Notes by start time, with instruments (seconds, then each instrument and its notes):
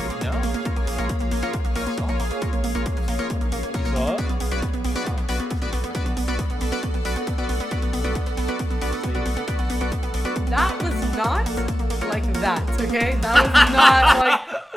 Already playing: ambient pad G#4 C#5 F5
0.10 synth arpeggio sound A#3, closed hi-hat
0.21 synth arpeggio sound A#3, kick, closed hi-hat
0.32 sub bass A#1, synth arpeggio sound A#3, analog polysynth F4 A#4 C#5, closed hi-hat
0.43 sub bass A#1, synth arpeggio sound A#3, open hi-hat
0.54 synth arpeggio sound A#3, closed hi-hat
0.65 synth arpeggio sound A#3, analog polysynth F4 A#4 C#5, kick, closed hi-hat
0.76 sub bass A#1, synth arpeggio sound A#3, closed hi-hat
0.87 sub bass A#1, synth arpeggio sound A#3, open hi-hat
0.98 sub bass A#1, synth arpeggio sound A#3, analog polysynth F4 A#4 C#5, closed hi-hat
1.09 synth arpeggio sound A#3, kick, closed hi-hat
1.20 sub bass A#1, synth arpeggio sound A#3, closed hi-hat
1.31 sub bass A#1, synth arpeggio sound A#3, open hi-hat
1.43 synth arpeggio sound A#3, analog polysynth F4 A#4 C#5, closed hi-hat
1.53 synth arpeggio sound A#3, kick, closed hi-hat
1.64 sub bass A#1, synth arpeggio sound A#3, closed hi-hat
1.75 sub bass A#1, synth arpeggio sound A#3, analog polysynth F4 A#4 C#5, open hi-hat
1.87 synth arpeggio sound A#3, closed hi-hat
1.98 synth arpeggio sound A#3, kick, closed hi-hat
2.09 sub bass A#1, synth arpeggio sound A#3, analog polysynth F4 A#4 C#5, closed hi-hat
2.20 sub bass A#1, synth arpeggio sound A#3, open hi-hat
2.31 synth arpeggio sound A#3, closed hi-hat
2.42 synth arpeggio sound A#3, analog polysynth F4 A#4 C#5, kick, closed hi-hat
2.53 sub bass A#1, synth arpeggio sound A#3, closed hi-hat
2.64 sub bass A#1, synth arpeggio sound A#3, open hi-hat
2.75 sub bass A#1, synth arpeggio sound A#3, analog polysynth F4 A#4 C#5, closed hi-hat
2.86 synth arpeggio sound A#3, kick, closed hi-hat
2.97 sub bass A#1, synth arpeggio sound A#3, closed hi-hat
3.08 sub bass A#1, synth arpeggio sound A#3, open hi-hat
3.19 synth arpeggio sound A#3, analog polysynth F4 A#4 C#5, closed hi-hat
3.30 synth arpeggio sound A#3, kick, closed hi-hat
3.41 sub bass A#1, synth arpeggio sound A#3, closed hi-hat
3.52 sub bass A#1, synth arpeggio sound A#3, open hi-hat
3.63 synth arpeggio sound A#3, closed hi-hat
3.74 synth arpeggio sound A#3, analog polysynth F4 A#4 C#5, kick, closed hi-hat
3.85 sub bass A#1, synth arpeggio sound A#3, analog polysynth F4 A#4 C#5, closed hi-hat
3.96 sub bass A#1, synth arpeggio sound A#3, open hi-hat
4.07 synth arpeggio sound A#3, closed hi-hat
4.18 synth arpeggio sound B3, analog polysynth F#4 B4 D5, ambient pad A4, kick, closed hi-hat
4.29 sub bass B1, synth arpeggio sound B3, ambient pad D5, closed hi-hat
4.40 sub bass B1, synth arpeggio sound B3, open hi-hat
4.51 sub bass B1, synth arpeggio sound B3, analog polysynth F#4 B4 D5, closed hi-hat
4.62 synth arpeggio sound B3, kick, closed hi-hat
4.73 sub bass B1, synth arpeggio sound B3, closed hi-hat
4.84 sub bass B1, synth arpeggio sound B3, open hi-hat
4.96 synth arpeggio sound B3, analog polysynth F#4 B4 D5, ambient pad F#5, closed hi-hat
5.06 synth arpeggio sound B3, kick, closed hi-hat
5.17 sub bass B1, synth arpeggio sound B3, closed hi-hat
5.28 sub bass B1, synth arpeggio sound B3, analog polysynth F#4 B4 D5, open hi-hat
5.40 synth arpeggio sound B3, closed hi-hat
5.50 synth arpeggio sound B3, kick, closed hi-hat
5.62 sub bass B1, synth arpeggio sound B3, analog polysynth F#4 B4 D5, closed hi-hat
5.73 sub bass B1, synth arpeggio sound B3, open hi-hat
5.84 synth arpeggio sound B3, closed hi-hat
5.95 synth arpeggio sound B3, analog polysynth F#4 B4 D5, kick, closed hi-hat
6.06 sub bass B1, synth arpeggio sound B3, closed hi-hat
6.17 sub bass B1, synth arpeggio sound B3, open hi-hat
6.28 sub bass B1, synth arpeggio sound B3, analog polysynth F#4 B4 D5, closed hi-hat
6.39 synth arpeggio sound B3, kick, closed hi-hat
6.50 sub bass B1, synth arpeggio sound B3, closed hi-hat
6.61 sub bass B1, synth arpeggio sound B3, open hi-hat
6.72 synth arpeggio sound B3, analog polysynth F#4 B4 D5, closed hi-hat
6.83 synth arpeggio sound B3, kick, closed hi-hat
6.94 sub bass B1, synth arpeggio sound B3, closed hi-hat
7.05 sub bass B1, synth arpeggio sound B3, analog polysynth F#4 B4 D5, open hi-hat
7.16 synth arpeggio sound B3, closed hi-hat
7.27 synth arpeggio sound B3, kick, closed hi-hat
7.38 sub bass B1, synth arpeggio sound B3, analog polysynth F#4 B4 D5, closed hi-hat
7.49 sub bass B1, synth arpeggio sound B3, open hi-hat
7.60 synth arpeggio sound B3, closed hi-hat
7.71 synth arpeggio sound B3, analog polysynth F#4 B4 D5, kick, closed hi-hat
7.82 sub bass B1, synth arpeggio sound B3, closed hi-hat
7.93 sub bass B1, synth arpeggio sound B3, open hi-hat
8.04 sub bass B1, synth arpeggio sound B3, analog polysynth F#4 B4 D5, closed hi-hat
8.15 synth arpeggio sound B3, kick, closed hi-hat
8.26 sub bass B1, synth arpeggio sound B3, closed hi-hat
8.37 sub bass B1, synth arpeggio sound B3, open hi-hat
8.48 synth arpeggio sound B3, analog polysynth F#4 B4 D5, closed hi-hat
8.59 synth arpeggio sound B3, kick, closed hi-hat
8.70 sub bass B1, synth arpeggio sound B3, closed hi-hat
8.81 sub bass B1, synth arpeggio sound B3, analog polysynth F#4 B4 D5, open hi-hat
8.92 synth arpeggio sound B3, closed hi-hat
9.03 synth arpeggio sound B3, kick, closed hi-hat
9.15 sub bass B1, synth arpeggio sound B3, analog polysynth F#4 B4 D5, closed hi-hat
9.26 sub bass B1, synth arpeggio sound B3, open hi-hat
9.37 synth arpeggio sound B3, closed hi-hat
9.48 synth arpeggio sound B3, analog polysynth F#4 B4 D5, kick, closed hi-hat
9.59 sub bass B1, synth arpeggio sound B3, closed hi-hat
9.70 sub bass B1, synth arpeggio sound B3, open hi-hat
9.81 sub bass B1, synth arpeggio sound B3, analog polysynth F#4 B4 D5, closed hi-hat
9.92 synth arpeggio sound B3, kick, closed hi-hat
10.03 sub bass B1, synth arpeggio sound B3, closed hi-hat
10.14 sub bass B1, synth arpeggio sound B3, open hi-hat
10.25 synth arpeggio sound B3, analog polysynth F#4 B4 D5, closed hi-hat
10.36 synth arpeggio sound B3, kick, closed hi-hat
10.47 sub bass B1, synth arpeggio sound B3, closed hi-hat
10.58 sub bass B1, synth arpeggio sound B3, open hi-hat
10.69 synth arpeggio sound B3, closed hi-hat
10.80 synth arpeggio sound B3, analog polysynth F#4 B4 D5, kick, closed hi-hat
10.91 sub bass B1, synth arpeggio sound A3, analog polysynth F#4 B4 D5, closed hi-hat
11.02 sub bass B1, synth arpeggio sound B3, open hi-hat
11.13 synth arpeggio sound B3, closed hi-hat
11.24 synth arpeggio sound A#3, analog polysynth F4 A#4 C#5, ambient pad G#4, kick, closed hi-hat, ride
11.35 sub bass A#1, synth arpeggio sound A#3, closed hi-hat
11.46 sub bass A#1, synth arpeggio sound A#3, ambient pad F5, open hi-hat, ride
11.57 sub bass A#1, synth arpeggio sound A#3, analog polysynth F4 A#4 C#5, ambient pad C#5, closed hi-hat
11.68 synth arpeggio sound A#3, kick, closed hi-hat, ride
11.79 sub bass A#1, synth arpeggio sound A#3, closed hi-hat
11.90 sub bass A#1, synth arpeggio sound A#3, open hi-hat, ride
12.01 synth arpeggio sound A#3, analog polysynth F4 A#4 C#5, closed hi-hat
12.12 synth arpeggio sound A#3, kick, closed hi-hat, ride
12.23 sub bass A#1, synth arpeggio sound A#3, closed hi-hat
12.34 sub bass A#1, synth arpeggio sound A#3, analog polysynth F4 A#4 C#5, open hi-hat, ride
12.45 synth arpeggio sound A#3, closed hi-hat
12.56 synth arpeggio sound A#3, kick, closed hi-hat, ride
12.67 sub bass A#1, synth arpeggio sound A#3, analog polysynth F4 A#4 C#5, closed hi-hat
12.78 sub bass A#1, synth arpeggio sound A#3, open hi-hat, ride
12.89 synth arpeggio sound A#3, closed hi-hat
13.00 synth arpeggio sound A#3, analog polysynth F4 A#4 C#5, kick, closed hi-hat, ride
13.12 sub bass A#1, synth arpeggio sound A#3, closed hi-hat
13.23 sub bass A#1, synth arpeggio sound A#3, open hi-hat, ride
13.34 sub bass A#1, synth arpeggio sound A#3, analog polysynth F4 A#4 C#5, closed hi-hat
13.45 synth arpeggio sound A#3, kick, closed hi-hat, ride
13.56 sub bass A#1, synth arpeggio sound A#3, closed hi-hat
13.67 sub bass A#1, synth arpeggio sound A#3, open hi-hat, ride
13.78 synth arpeggio sound A#3, analog polysynth F4 A#4 C#5, closed hi-hat
13.89 synth arpeggio sound A#3, kick, closed hi-hat, ride
14.00 sub bass A#1, synth arpeggio sound A#3, closed hi-hat
14.11 sub bass A#1, synth arpeggio sound A#3, analog polysynth F4 A#4 C#5, open hi-hat, ride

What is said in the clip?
N- No, in fact, I, I saw some other people You saw? Uh. sitting in this room. In fact, Huh? It stayed in this room. That was not like that, okay? That was not